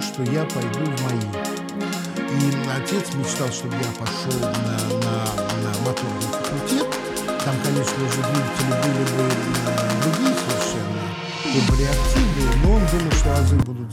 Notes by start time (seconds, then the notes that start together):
Already playing: D#3 C4 G#4, riser
0.02 open hi-hat
0.14 closed hi-hat
0.26 F3 G#3 C#4 F4 G#4 C#5, closed hi-hat
0.38 closed hi-hat
0.50 open hi-hat
0.62 G#3 C#4 F4 G#4 C#5, closed hi-hat
0.74 closed hi-hat
0.86 closed hi-hat
0.97 G#3 C#4 F4 G#4 A#4, open hi-hat
1.09 closed hi-hat
1.21 closed hi-hat
1.33 G#3 C#4 F4 G#4 D#5, closed hi-hat
1.45 open hi-hat
1.57 closed hi-hat
1.69 closed hi-hat
1.81 G#3 C#4 F4 G#4 F5, closed hi-hat
1.93 open hi-hat
2.05 closed hi-hat
2.16 A#3 C#4 F4 A#4 C#5, closed hi-hat
2.28 closed hi-hat
2.40 open hi-hat
2.52 A#3 C#4 F4 A#4 C#5, closed hi-hat
2.64 closed hi-hat
2.76 closed hi-hat
2.88 A#3 C#4 F4 A#4 C5, open hi-hat
3.00 closed hi-hat
3.12 closed hi-hat
3.24 A#3 C#4 F4 A#4 D#5, closed hi-hat
3.36 open hi-hat
3.47 closed hi-hat
3.59 closed hi-hat
3.71 A#3 C#4 F4 A#4 F5, closed hi-hat
3.83 open hi-hat
3.95 closed hi-hat
4.07 G#3 C4 F4 G#4 C5, clap, closed hi-hat, shaker
4.19 closed hi-hat
4.31 open hi-hat, shaker
4.43 G#3 C4 F4 G#4 C5 D#5, closed hi-hat, shaker
4.55 clap, closed hi-hat, shaker
4.67 closed hi-hat
4.78 G#3 C4 F4 G#4 A#4, open hi-hat, shaker
4.90 C5, closed hi-hat, shaker
5.02 G#3 C4 F4 G#4 C5, clap, closed hi-hat, shaker
5.14 closed hi-hat
5.26 open hi-hat, shaker
5.38 G#3 C4 F4 G#4 C5 D#5, closed hi-hat, shaker
5.50 clap, closed hi-hat, shaker
5.62 closed hi-hat, shaker
5.74 G#3 C4 F4 G#4 A#4, open hi-hat, shaker
5.86 C5, closed hi-hat, shaker
5.97 D#3 G#3 C4 F4 G#4 C5, clap, closed hi-hat, shaker
6.09 closed hi-hat
6.21 open hi-hat, shaker
6.33 G#3 C4 F4 G#4 C5 D#5, closed hi-hat, shaker
6.45 clap, closed hi-hat, shaker
6.57 closed hi-hat, shaker
6.69 G#3 C4 F4 G#4 A#4, open hi-hat, shaker
6.81 C5, closed hi-hat, shaker
6.93 G#3 C4 F4 G#4 C5, clap, closed hi-hat, shaker
7.05 closed hi-hat, shaker
7.17 open hi-hat, shaker
7.28 G#3 C4 F4 G#4 C5 D#5, closed hi-hat, shaker
7.40 clap, closed hi-hat, shaker
7.52 closed hi-hat, shaker
7.64 G#3 C4 F4 G#4 A#4, open hi-hat, shaker
7.76 C5, closed hi-hat, shaker
7.88 F3 G#3 C4 F4 G#4 C5, clap, closed hi-hat, shaker
8.00 closed hi-hat
8.12 clap, open hi-hat, shaker
8.24 G#3 C4 F4 G#4 C5 D#5, closed hi-hat, shaker
8.36 G#3 C4 F4 G#4 C5, clap, closed hi-hat, shaker
8.48 closed hi-hat
8.59 clap, open hi-hat, shaker
8.71 G#3 C4 F4 G#4 C5 D#5, closed hi-hat, shaker
8.83 G#3 C4 F4 G#4 C5, clap, closed hi-hat, shaker
8.95 closed hi-hat
9.07 clap, open hi-hat, shaker
9.19 G#3 C4 F4 G#4 C5 D#5, closed hi-hat, shaker
9.31 G#3 C4 F4 G#4 C5, clap, closed hi-hat, shaker
9.43 closed hi-hat, shaker
9.55 clap, open hi-hat, shaker
9.66 G#3 C4 F4 G#4 C5 D#5, closed hi-hat, shaker
9.78 G#3 C4 F4 G#4 A#4 C5 D#5, clap, closed hi-hat, shaker
9.90 clap, closed hi-hat, shaker
10.02 G#3 C4 F4 G#4 C5 D#5, clap, open hi-hat, shaker
10.14 clap, closed hi-hat, shaker
10.26 G#3 C4 F4 G#4 C5 D#5, clap, closed hi-hat, shaker
10.38 clap, closed hi-hat, shaker
10.50 G#3 C4 F4 G#4 C5 D#5, clap, open hi-hat, shaker
10.62 clap, closed hi-hat, shaker
10.74 reverse cymbal
11.45 high tom
11.57 mid tom
11.69 F1 C3 G#3 C4 F4 G#4 C5, kick, closed hi-hat, crash, downlifter, shaker
11.81 closed hi-hat
11.93 finger snap, open hi-hat, shaker
12.05 F1 G#3 C4 F4 G#4 C5, closed hi-hat, shaker
12.16 kick, snare, closed hi-hat, shaker
12.28 closed hi-hat
12.40 F1 G#3 C4 F4 G#4 A#4, open hi-hat, shaker
12.52 finger snap, closed hi-hat, shaker
12.64 kick, closed hi-hat, shaker
12.76 F1 G#3 C4 F4 G#4 D#5, closed hi-hat
12.88 open hi-hat, shaker
13.00 finger snap, closed hi-hat, shaker
13.12 kick, snare, closed hi-hat, shaker
13.24 F2 G#3 C4 F4 G#4 F5, closed hi-hat, shaker
13.36 open hi-hat, shaker
13.47 closed hi-hat, shaker
13.59 G#1 G#3 C4 D#4 G#4 C5, kick, closed hi-hat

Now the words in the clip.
что я пойду в И отец мечтал, чтобы я пошел на, на, на моторный факультет. Там, конечно, уже двигатели были бы э, другие совершенно, турбореактивные, но он думал, что азы будут